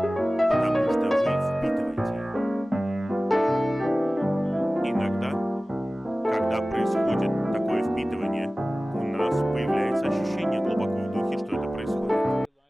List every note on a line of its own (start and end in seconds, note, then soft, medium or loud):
0.00 0.11 F#2 medium
0.00 0.16 G#4 medium
0.16 0.41 F#3 medium
0.16 0.42 A#3 medium
0.16 0.41 E4 medium
0.16 0.38 C#5 medium
0.39 0.52 E5 loud
0.51 0.84 B1 medium
0.51 0.84 D#3 medium
0.51 0.74 D#5 loud
0.75 0.88 C#5 loud
0.87 1.12 A#3 medium
0.87 1.12 B3 medium
0.87 1.13 C#4 medium
0.87 1.13 D#4 medium
0.87 1.10 A#4 medium
1.11 1.24 C#5 loud
1.25 1.56 F#1 medium
1.25 1.81 D#5 medium
1.62 1.86 A#3 medium
1.62 1.86 B3 soft
1.62 1.87 C#4 medium
1.62 1.87 D#4 medium
1.97 2.29 A#1 medium
2.34 2.59 G#3 medium
2.34 2.59 A#3 medium
2.34 2.59 C#4 medium
2.72 3.04 G2 medium
3.09 3.34 G3 medium
3.09 3.35 B3 medium
3.09 3.35 F4 medium
3.31 3.84 D4 medium
3.31 3.82 E4 medium
3.31 3.84 A4 loud
3.48 3.79 C2 medium
3.80 4.09 E3 medium
3.80 4.21 B3 medium
3.80 4.20 G4 medium
3.84 4.09 C4 soft
3.84 4.09 D4 medium
3.84 4.51 E4 medium
4.17 4.53 D4 medium
4.22 4.53 G1 medium
4.22 4.90 G3 medium
4.22 4.58 B3 medium
4.53 4.79 E4 medium
4.58 4.82 E3 soft
4.58 4.83 B3 soft
4.58 4.83 C4 soft
4.58 4.79 D4 soft
4.76 5.24 F4 medium
4.80 5.30 A#3 medium
4.80 5.49 D4 medium
4.95 5.26 G2 medium
4.95 5.26 G3 medium
5.32 5.56 G3 medium
5.32 5.56 A#3 soft
5.32 5.56 F4 medium
5.69 5.99 C2 medium
6.05 6.28 A#3 soft
6.05 6.25 C4 soft
6.05 6.25 E4 soft
6.25 6.95 C4 medium
6.25 6.77 E4 medium
6.25 6.76 A4 medium
6.39 6.71 F2 medium
6.39 6.71 A3 medium
6.72 6.98 G4 medium
6.77 7.01 F3 medium
6.77 7.01 G3 medium
6.77 7.01 A3 medium
6.77 6.93 E4 medium
6.95 7.10 E4 loud
7.08 7.43 C2 medium
7.08 7.48 G3 medium
7.08 7.47 A3 medium
7.08 7.47 D4 medium
7.12 7.43 E3 medium
7.44 7.49 E4 medium
7.49 7.73 F3 soft
7.49 7.73 G3 soft
7.49 7.73 A3 soft
7.49 7.74 E4 soft
7.68 8.39 A#3 medium
7.68 8.21 D4 soft
7.68 8.16 F#4 medium
7.85 8.16 E2 medium
8.21 8.45 G3 medium
8.21 8.46 D4 soft
8.21 8.46 E4 medium
8.57 8.89 A1 medium
8.57 8.89 C#3 medium
8.94 9.19 G3 soft
8.94 9.19 A3 soft
8.94 9.19 C#4 soft
8.94 9.18 F4 soft
9.19 9.67 C4 medium
9.19 9.68 F4 medium
9.19 9.65 A4 medium
9.32 9.63 D2 medium
9.32 9.63 D3 medium
9.68 9.93 G3 soft
9.68 9.93 C4 soft
9.68 9.92 D4 soft
9.68 9.90 E4 soft
9.68 9.93 F4 medium
9.68 9.92 G4 medium
9.92 9.97 E4 medium
10.04 10.36 A1 medium
10.04 10.74 F3 medium
10.04 10.41 G3 medium
10.04 10.38 D4 medium
10.42 10.66 G3 soft
10.42 10.66 C4 soft
10.42 10.67 D4 soft
10.42 10.63 E4 medium
10.42 10.63 F4 medium
10.65 11.13 A3 medium
10.65 11.13 B3 medium
10.65 11.11 F4 medium
10.77 11.08 G2 medium
11.14 11.38 G3 medium
11.14 11.38 A3 medium
11.14 11.39 B3 medium
11.14 11.39 F4 medium
11.52 11.82 D2 medium
11.52 11.82 D3 medium
11.87 12.11 G3 soft
11.87 12.11 A3 soft
11.87 12.11 B3 soft
11.87 12.11 F4 medium
12.09 12.45 D4 medium
12.09 12.45 E4 medium
12.09 12.43 A4 loud
12.24 12.45 C2 medium